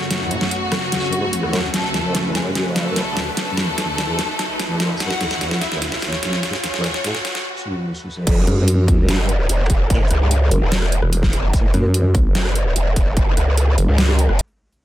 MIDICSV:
0, 0, Header, 1, 7, 480
1, 0, Start_track
1, 0, Key_signature, 3, "minor"
1, 0, Tempo, 408163
1, 125, Time_signature, 4, 2, 24, 8
1, 16947, End_track
2, 0, Start_track
2, 0, Title_t, "Violin section"
2, 0, Program_c, 0, 48
2, 124, Note_on_c, 0, 66, 110
2, 1948, Note_off_c, 0, 66, 0
2, 2044, Note_on_c, 0, 57, 79
2, 2044, Note_on_c, 0, 69, 100
2, 2668, Note_off_c, 0, 57, 0
2, 2668, Note_off_c, 0, 69, 0
2, 2765, Note_on_c, 0, 56, 76
2, 2765, Note_on_c, 0, 68, 85
2, 2859, Note_off_c, 0, 68, 0
2, 3056, Note_off_c, 0, 56, 0
2, 3244, Note_on_c, 0, 57, 75
2, 3244, Note_on_c, 0, 69, 96
2, 3868, Note_off_c, 0, 57, 0
2, 3868, Note_off_c, 0, 69, 0
2, 3964, Note_on_c, 0, 69, 109
2, 3965, Note_on_c, 0, 57, 85
2, 5789, Note_off_c, 0, 57, 0
2, 5789, Note_off_c, 0, 69, 0
2, 5884, Note_on_c, 0, 66, 81
2, 5884, Note_on_c, 0, 78, 103
2, 6508, Note_off_c, 0, 66, 0
2, 6508, Note_off_c, 0, 78, 0
2, 6605, Note_on_c, 0, 64, 81
2, 6605, Note_on_c, 0, 76, 94
2, 6699, Note_off_c, 0, 76, 0
2, 6896, Note_off_c, 0, 64, 0
2, 7084, Note_on_c, 0, 61, 80
2, 7084, Note_on_c, 0, 73, 96
2, 7708, Note_off_c, 0, 61, 0
2, 7709, Note_off_c, 0, 73, 0
2, 7805, Note_on_c, 0, 61, 82
2, 7805, Note_on_c, 0, 73, 103
2, 8764, Note_off_c, 0, 73, 0
2, 8765, Note_off_c, 0, 61, 0
2, 16947, End_track
3, 0, Start_track
3, 0, Title_t, "Supersaw synth"
3, 0, Program_c, 1, 81
3, 0, Note_on_c, 1, 42, 83
3, 0, Note_on_c, 1, 49, 75
3, 0, Note_on_c, 1, 57, 75
3, 0, Note_on_c, 1, 66, 76
3, 0, Note_on_c, 1, 73, 97
3, 1997, Note_off_c, 1, 73, 0
3, 2044, Note_on_c, 1, 71, 98
3, 9677, Note_off_c, 1, 57, 0
3, 9677, Note_off_c, 1, 71, 0
3, 9678, Note_off_c, 1, 42, 0
3, 9678, Note_off_c, 1, 49, 0
3, 9678, Note_off_c, 1, 66, 0
3, 16947, End_track
4, 0, Start_track
4, 0, Title_t, "Wobble bass"
4, 0, Program_c, 2, 39
4, 9724, Note_on_c, 2, 30, 98
4, 9945, Note_off_c, 2, 30, 0
4, 10684, Note_on_c, 2, 30, 100
4, 11145, Note_off_c, 2, 30, 0
4, 11164, Note_on_c, 2, 28, 99
4, 11385, Note_off_c, 2, 28, 0
4, 11405, Note_on_c, 2, 28, 102
4, 11625, Note_off_c, 2, 28, 0
4, 11644, Note_on_c, 2, 30, 97
4, 11865, Note_off_c, 2, 30, 0
4, 11885, Note_on_c, 2, 37, 99
4, 12346, Note_off_c, 2, 37, 0
4, 12484, Note_on_c, 2, 28, 102
4, 12945, Note_off_c, 2, 28, 0
4, 13324, Note_on_c, 2, 28, 96
4, 13545, Note_off_c, 2, 28, 0
4, 13564, Note_on_c, 2, 30, 99
4, 13785, Note_off_c, 2, 30, 0
4, 14524, Note_on_c, 2, 30, 101
4, 14985, Note_off_c, 2, 30, 0
4, 15004, Note_on_c, 2, 28, 102
4, 15225, Note_off_c, 2, 28, 0
4, 15244, Note_on_c, 2, 28, 92
4, 15465, Note_off_c, 2, 28, 0
4, 15484, Note_on_c, 2, 30, 101
4, 15705, Note_off_c, 2, 30, 0
4, 15724, Note_on_c, 2, 37, 99
4, 16185, Note_off_c, 2, 37, 0
4, 16325, Note_on_c, 2, 37, 98
4, 16786, Note_off_c, 2, 37, 0
4, 16804, Note_on_c, 2, 30, 91
4, 16947, Note_off_c, 2, 30, 0
4, 16947, End_track
5, 0, Start_track
5, 0, Title_t, "Wobble bass"
5, 0, Program_c, 3, 39
5, 9964, Note_on_c, 3, 42, 95
5, 10665, Note_off_c, 3, 42, 0
5, 12364, Note_on_c, 3, 30, 101
5, 12465, Note_off_c, 3, 30, 0
5, 12964, Note_on_c, 3, 28, 97
5, 13305, Note_off_c, 3, 28, 0
5, 13804, Note_on_c, 3, 42, 98
5, 14505, Note_off_c, 3, 42, 0
5, 16204, Note_on_c, 3, 30, 99
5, 16305, Note_off_c, 3, 30, 0
5, 16947, End_track
6, 0, Start_track
6, 0, Title_t, "Riser"
6, 0, Program_c, 4, 103
6, 0, Note_on_c, 4, 60, 76
6, 8764, Note_off_c, 4, 60, 0
6, 16947, End_track
7, 0, Start_track
7, 0, Title_t, "Drums"
7, 124, Note_on_c, 9, 38, 64
7, 124, Note_on_c, 9, 42, 75
7, 242, Note_off_c, 9, 38, 0
7, 242, Note_off_c, 9, 42, 0
7, 364, Note_on_c, 9, 42, 48
7, 482, Note_off_c, 9, 42, 0
7, 484, Note_on_c, 9, 38, 57
7, 602, Note_off_c, 9, 38, 0
7, 604, Note_on_c, 9, 42, 77
7, 721, Note_off_c, 9, 42, 0
7, 844, Note_on_c, 9, 37, 72
7, 844, Note_on_c, 9, 38, 63
7, 844, Note_on_c, 9, 42, 50
7, 961, Note_off_c, 9, 37, 0
7, 961, Note_off_c, 9, 38, 0
7, 961, Note_off_c, 9, 42, 0
7, 1084, Note_on_c, 9, 38, 66
7, 1084, Note_on_c, 9, 42, 71
7, 1202, Note_off_c, 9, 38, 0
7, 1202, Note_off_c, 9, 42, 0
7, 1324, Note_on_c, 9, 42, 46
7, 1441, Note_off_c, 9, 42, 0
7, 1564, Note_on_c, 9, 42, 76
7, 1682, Note_off_c, 9, 42, 0
7, 1684, Note_on_c, 9, 37, 48
7, 1802, Note_off_c, 9, 37, 0
7, 1804, Note_on_c, 9, 38, 68
7, 1804, Note_on_c, 9, 42, 50
7, 1922, Note_off_c, 9, 38, 0
7, 1922, Note_off_c, 9, 42, 0
7, 2044, Note_on_c, 9, 38, 73
7, 2044, Note_on_c, 9, 42, 72
7, 2162, Note_off_c, 9, 38, 0
7, 2162, Note_off_c, 9, 42, 0
7, 2284, Note_on_c, 9, 38, 69
7, 2284, Note_on_c, 9, 42, 49
7, 2402, Note_off_c, 9, 38, 0
7, 2402, Note_off_c, 9, 42, 0
7, 2525, Note_on_c, 9, 38, 77
7, 2525, Note_on_c, 9, 42, 77
7, 2642, Note_off_c, 9, 38, 0
7, 2642, Note_off_c, 9, 42, 0
7, 2764, Note_on_c, 9, 38, 74
7, 2764, Note_on_c, 9, 42, 47
7, 2882, Note_off_c, 9, 38, 0
7, 2882, Note_off_c, 9, 42, 0
7, 3004, Note_on_c, 9, 38, 78
7, 3004, Note_on_c, 9, 42, 74
7, 3122, Note_off_c, 9, 38, 0
7, 3122, Note_off_c, 9, 42, 0
7, 3244, Note_on_c, 9, 38, 75
7, 3244, Note_on_c, 9, 42, 49
7, 3362, Note_off_c, 9, 38, 0
7, 3362, Note_off_c, 9, 42, 0
7, 3484, Note_on_c, 9, 38, 80
7, 3484, Note_on_c, 9, 42, 75
7, 3602, Note_off_c, 9, 38, 0
7, 3602, Note_off_c, 9, 42, 0
7, 3724, Note_on_c, 9, 38, 78
7, 3724, Note_on_c, 9, 42, 47
7, 3842, Note_off_c, 9, 38, 0
7, 3842, Note_off_c, 9, 42, 0
7, 3964, Note_on_c, 9, 38, 78
7, 3964, Note_on_c, 9, 42, 75
7, 4082, Note_off_c, 9, 38, 0
7, 4082, Note_off_c, 9, 42, 0
7, 4204, Note_on_c, 9, 38, 82
7, 4204, Note_on_c, 9, 42, 46
7, 4321, Note_off_c, 9, 38, 0
7, 4321, Note_off_c, 9, 42, 0
7, 4444, Note_on_c, 9, 38, 88
7, 4444, Note_on_c, 9, 42, 76
7, 4561, Note_off_c, 9, 38, 0
7, 4561, Note_off_c, 9, 42, 0
7, 4684, Note_on_c, 9, 38, 85
7, 4684, Note_on_c, 9, 42, 50
7, 4802, Note_off_c, 9, 38, 0
7, 4802, Note_off_c, 9, 42, 0
7, 4924, Note_on_c, 9, 38, 84
7, 4924, Note_on_c, 9, 42, 72
7, 5042, Note_off_c, 9, 38, 0
7, 5042, Note_off_c, 9, 42, 0
7, 5164, Note_on_c, 9, 38, 90
7, 5164, Note_on_c, 9, 42, 48
7, 5282, Note_off_c, 9, 38, 0
7, 5282, Note_off_c, 9, 42, 0
7, 5404, Note_on_c, 9, 38, 89
7, 5404, Note_on_c, 9, 42, 78
7, 5522, Note_off_c, 9, 38, 0
7, 5522, Note_off_c, 9, 42, 0
7, 5644, Note_on_c, 9, 38, 83
7, 5644, Note_on_c, 9, 42, 50
7, 5762, Note_off_c, 9, 38, 0
7, 5762, Note_off_c, 9, 42, 0
7, 5884, Note_on_c, 9, 38, 93
7, 5884, Note_on_c, 9, 42, 78
7, 6002, Note_off_c, 9, 38, 0
7, 6002, Note_off_c, 9, 42, 0
7, 6004, Note_on_c, 9, 38, 77
7, 6121, Note_off_c, 9, 38, 0
7, 6124, Note_on_c, 9, 38, 91
7, 6124, Note_on_c, 9, 42, 50
7, 6241, Note_off_c, 9, 38, 0
7, 6241, Note_off_c, 9, 42, 0
7, 6244, Note_on_c, 9, 38, 79
7, 6362, Note_off_c, 9, 38, 0
7, 6364, Note_on_c, 9, 38, 93
7, 6364, Note_on_c, 9, 42, 79
7, 6482, Note_off_c, 9, 38, 0
7, 6482, Note_off_c, 9, 42, 0
7, 6484, Note_on_c, 9, 38, 83
7, 6601, Note_off_c, 9, 38, 0
7, 6604, Note_on_c, 9, 38, 94
7, 6604, Note_on_c, 9, 42, 53
7, 6721, Note_off_c, 9, 38, 0
7, 6721, Note_off_c, 9, 42, 0
7, 6724, Note_on_c, 9, 38, 85
7, 6841, Note_off_c, 9, 38, 0
7, 6843, Note_on_c, 9, 38, 93
7, 6843, Note_on_c, 9, 42, 76
7, 6961, Note_off_c, 9, 38, 0
7, 6961, Note_off_c, 9, 42, 0
7, 6964, Note_on_c, 9, 38, 82
7, 7081, Note_off_c, 9, 38, 0
7, 7084, Note_on_c, 9, 38, 100
7, 7084, Note_on_c, 9, 42, 49
7, 7202, Note_off_c, 9, 38, 0
7, 7202, Note_off_c, 9, 42, 0
7, 7204, Note_on_c, 9, 38, 89
7, 7321, Note_off_c, 9, 38, 0
7, 7324, Note_on_c, 9, 38, 96
7, 7324, Note_on_c, 9, 42, 77
7, 7441, Note_off_c, 9, 38, 0
7, 7441, Note_off_c, 9, 42, 0
7, 7444, Note_on_c, 9, 38, 89
7, 7562, Note_off_c, 9, 38, 0
7, 7564, Note_on_c, 9, 38, 98
7, 7564, Note_on_c, 9, 42, 48
7, 7681, Note_off_c, 9, 38, 0
7, 7681, Note_off_c, 9, 42, 0
7, 7684, Note_on_c, 9, 38, 88
7, 7802, Note_off_c, 9, 38, 0
7, 7804, Note_on_c, 9, 38, 100
7, 7804, Note_on_c, 9, 42, 82
7, 7921, Note_off_c, 9, 38, 0
7, 7921, Note_off_c, 9, 42, 0
7, 7924, Note_on_c, 9, 38, 90
7, 8041, Note_off_c, 9, 38, 0
7, 8043, Note_on_c, 9, 38, 94
7, 8043, Note_on_c, 9, 42, 52
7, 8161, Note_off_c, 9, 38, 0
7, 8161, Note_off_c, 9, 42, 0
7, 8164, Note_on_c, 9, 38, 92
7, 8282, Note_off_c, 9, 38, 0
7, 8284, Note_on_c, 9, 38, 109
7, 8284, Note_on_c, 9, 42, 84
7, 8401, Note_off_c, 9, 38, 0
7, 8401, Note_off_c, 9, 42, 0
7, 8404, Note_on_c, 9, 38, 97
7, 8521, Note_off_c, 9, 38, 0
7, 8524, Note_on_c, 9, 38, 104
7, 8524, Note_on_c, 9, 42, 52
7, 8641, Note_off_c, 9, 38, 0
7, 8641, Note_off_c, 9, 42, 0
7, 8644, Note_on_c, 9, 38, 99
7, 8761, Note_off_c, 9, 38, 0
7, 9724, Note_on_c, 9, 36, 121
7, 9724, Note_on_c, 9, 42, 85
7, 9724, Note_on_c, 9, 49, 100
7, 9842, Note_off_c, 9, 36, 0
7, 9842, Note_off_c, 9, 42, 0
7, 9842, Note_off_c, 9, 49, 0
7, 9964, Note_on_c, 9, 37, 53
7, 9964, Note_on_c, 9, 42, 55
7, 10082, Note_off_c, 9, 37, 0
7, 10082, Note_off_c, 9, 42, 0
7, 10204, Note_on_c, 9, 42, 85
7, 10322, Note_off_c, 9, 42, 0
7, 10444, Note_on_c, 9, 36, 106
7, 10445, Note_on_c, 9, 42, 55
7, 10562, Note_off_c, 9, 36, 0
7, 10562, Note_off_c, 9, 42, 0
7, 10684, Note_on_c, 9, 38, 121
7, 10684, Note_on_c, 9, 42, 85
7, 10802, Note_off_c, 9, 38, 0
7, 10802, Note_off_c, 9, 42, 0
7, 10805, Note_on_c, 9, 37, 79
7, 10922, Note_off_c, 9, 37, 0
7, 10924, Note_on_c, 9, 42, 54
7, 11042, Note_off_c, 9, 42, 0
7, 11164, Note_on_c, 9, 42, 81
7, 11282, Note_off_c, 9, 42, 0
7, 11404, Note_on_c, 9, 36, 63
7, 11404, Note_on_c, 9, 42, 53
7, 11522, Note_off_c, 9, 36, 0
7, 11522, Note_off_c, 9, 42, 0
7, 11644, Note_on_c, 9, 36, 120
7, 11644, Note_on_c, 9, 42, 81
7, 11762, Note_off_c, 9, 36, 0
7, 11762, Note_off_c, 9, 42, 0
7, 11885, Note_on_c, 9, 37, 52
7, 11885, Note_on_c, 9, 42, 55
7, 12002, Note_off_c, 9, 37, 0
7, 12002, Note_off_c, 9, 42, 0
7, 12124, Note_on_c, 9, 42, 84
7, 12242, Note_off_c, 9, 42, 0
7, 12365, Note_on_c, 9, 42, 59
7, 12482, Note_off_c, 9, 42, 0
7, 12605, Note_on_c, 9, 38, 125
7, 12605, Note_on_c, 9, 42, 82
7, 12722, Note_off_c, 9, 38, 0
7, 12722, Note_off_c, 9, 42, 0
7, 12725, Note_on_c, 9, 37, 82
7, 12843, Note_off_c, 9, 37, 0
7, 12845, Note_on_c, 9, 42, 57
7, 12962, Note_off_c, 9, 42, 0
7, 12965, Note_on_c, 9, 37, 53
7, 13082, Note_off_c, 9, 37, 0
7, 13084, Note_on_c, 9, 42, 85
7, 13202, Note_off_c, 9, 42, 0
7, 13204, Note_on_c, 9, 36, 61
7, 13205, Note_on_c, 9, 38, 38
7, 13322, Note_off_c, 9, 36, 0
7, 13322, Note_off_c, 9, 38, 0
7, 13325, Note_on_c, 9, 42, 53
7, 13442, Note_off_c, 9, 42, 0
7, 13564, Note_on_c, 9, 36, 127
7, 13565, Note_on_c, 9, 42, 80
7, 13682, Note_off_c, 9, 36, 0
7, 13682, Note_off_c, 9, 42, 0
7, 13805, Note_on_c, 9, 37, 48
7, 13805, Note_on_c, 9, 42, 55
7, 13923, Note_off_c, 9, 37, 0
7, 13923, Note_off_c, 9, 42, 0
7, 14045, Note_on_c, 9, 42, 86
7, 14162, Note_off_c, 9, 42, 0
7, 14284, Note_on_c, 9, 36, 113
7, 14285, Note_on_c, 9, 42, 53
7, 14402, Note_off_c, 9, 36, 0
7, 14402, Note_off_c, 9, 42, 0
7, 14525, Note_on_c, 9, 38, 126
7, 14525, Note_on_c, 9, 42, 83
7, 14642, Note_off_c, 9, 38, 0
7, 14642, Note_off_c, 9, 42, 0
7, 14645, Note_on_c, 9, 37, 77
7, 14762, Note_off_c, 9, 37, 0
7, 14765, Note_on_c, 9, 42, 52
7, 14882, Note_off_c, 9, 42, 0
7, 15004, Note_on_c, 9, 42, 82
7, 15122, Note_off_c, 9, 42, 0
7, 15244, Note_on_c, 9, 36, 65
7, 15244, Note_on_c, 9, 42, 54
7, 15362, Note_off_c, 9, 36, 0
7, 15362, Note_off_c, 9, 42, 0
7, 15484, Note_on_c, 9, 36, 122
7, 15484, Note_on_c, 9, 42, 80
7, 15602, Note_off_c, 9, 36, 0
7, 15602, Note_off_c, 9, 42, 0
7, 15724, Note_on_c, 9, 37, 50
7, 15724, Note_on_c, 9, 42, 53
7, 15842, Note_off_c, 9, 37, 0
7, 15842, Note_off_c, 9, 42, 0
7, 15964, Note_on_c, 9, 42, 83
7, 16081, Note_off_c, 9, 42, 0
7, 16204, Note_on_c, 9, 42, 51
7, 16322, Note_off_c, 9, 42, 0
7, 16444, Note_on_c, 9, 38, 127
7, 16444, Note_on_c, 9, 42, 74
7, 16562, Note_off_c, 9, 38, 0
7, 16562, Note_off_c, 9, 42, 0
7, 16565, Note_on_c, 9, 37, 75
7, 16682, Note_off_c, 9, 37, 0
7, 16685, Note_on_c, 9, 42, 53
7, 16802, Note_off_c, 9, 42, 0
7, 16805, Note_on_c, 9, 37, 51
7, 16923, Note_off_c, 9, 37, 0
7, 16947, End_track
0, 0, End_of_file